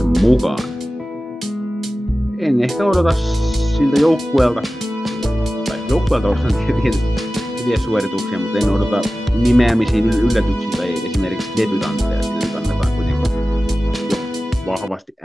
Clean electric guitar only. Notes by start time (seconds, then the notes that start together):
Already playing: G#3
0.58 B3
1.00 E4
1.42 G#3
2.68 B3
3.11 A3
3.96 B3
4.38 C4
4.80 A3
6.08 B3
6.50 A3
7.34 B3
7.76 C4
8.18 A3
9.45 B3
9.88 G#3
10.72 B3
11.14 E4
11.56 G#3
12.82 B3
13.25 G#3
14.10 B3
14.52 E4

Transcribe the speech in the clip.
mukaan. En ehkä odota siltä joukkueelta, tai joukkueelta odotan tietysti hyviä suorituksia, mutta en odota nimeämisiin yllätyksiä tai esimerkiksi debutantteja, sillä nyt annetaan kuitenkin jo vahvasti